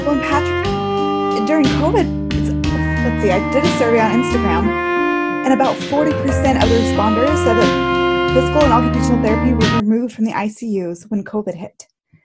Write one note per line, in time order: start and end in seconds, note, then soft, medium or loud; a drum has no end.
0.00 0.28 C2 medium
0.00 0.31 F3 medium
0.00 0.34 D#4 medium
0.31 0.65 F1 medium
0.31 0.64 F3 soft
0.31 0.66 F4 medium
0.31 closed hi-hat medium
0.64 1.66 G1 medium
0.64 1.30 G3 medium
0.64 1.64 G4 medium
0.64 kick medium
0.64 closed hi-hat medium
0.97 1.63 D4 soft
0.97 closed hi-hat soft
1.31 1.96 G3 soft
1.31 closed hi-hat medium
1.64 2.27 D2 medium
1.64 2.28 D4 medium
1.64 snare medium
1.64 closed hi-hat medium
1.97 2.62 G3 soft
1.97 closed hi-hat soft
2.30 2.62 D2 medium
2.30 2.63 D4 medium
2.30 kick medium
2.30 closed hi-hat medium
2.64 3.60 D#2 loud
2.64 3.28 D#3 medium
2.64 3.33 D#4 medium
2.64 kick loud
2.64 closed hi-hat medium
2.97 3.61 A#3 soft
2.97 closed hi-hat soft
3.30 3.95 D#3 soft
3.30 4.00 D4 medium
3.30 closed hi-hat medium
3.63 4.26 G2 medium
3.63 4.28 A#3 soft
3.63 snare loud
3.63 closed hi-hat medium
3.97 4.61 D#3 soft
3.97 4.35 F4 medium
3.97 closed hi-hat soft
4.29 4.61 D#2 medium
4.29 4.62 A#3 medium
4.29 closed hi-hat medium
4.33 4.65 G4 medium
4.63 5.28 F3 medium
4.63 5.60 F4 medium
4.96 5.60 D4 medium
5.29 5.61 F3 medium
5.63 6.59 F3 medium
5.63 snare soft
5.80 snare medium
5.96 6.60 A4 soft
5.96 6.27 C5 medium
6.11 mid tom medium
6.28 6.97 C4 medium
6.28 6.61 C5 medium
6.28 6.60 D#5 medium
6.28 mid tom medium
6.45 floor tom medium
6.61 7.24 F2 loud
6.61 6.78 F3 medium
6.61 kick loud
6.61 crash loud
6.79 6.94 F3 medium
6.94 7.11 F3 medium
6.94 7.29 D#4 medium
6.94 ride soft
7.12 7.27 F3 medium
7.27 7.59 F2 medium
7.27 7.43 F3 medium
7.27 8.62 F4 loud
7.27 ride medium
7.44 7.77 F3 medium
7.61 8.23 C2 medium
7.61 8.57 C4 medium
7.61 snare loud
7.61 ride medium
7.78 7.94 F3 medium
7.95 8.10 F3 soft
7.95 ride soft
8.11 8.26 F3 medium
8.27 8.59 D2 medium
8.27 8.43 F3 medium
8.27 ride medium
8.44 8.60 F3 medium
8.60 9.23 D#2 loud
8.60 8.92 D#3 medium
8.60 8.93 D#4 medium
8.60 kick loud
8.60 ride medium
8.76 9.10 A#3 medium
8.94 9.26 D#3 medium
8.94 9.25 C4 medium
8.94 ride soft
9.11 9.43 A#3 medium
9.27 9.58 D#2 medium
9.27 9.59 D#3 medium
9.27 9.42 D4 medium
9.27 ride soft
9.45 9.76 A#3 medium
9.60 9.80 A#1 medium
9.60 9.80 D#3 medium
9.60 9.80 D#4 loud
9.60 snare loud
9.60 ride medium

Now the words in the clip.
When Patrick, during COVID, let's see, I did a survey on Instagram, and about 40% of the responders said that physical and occupational therapy were removed from the ICUs when COVID hit.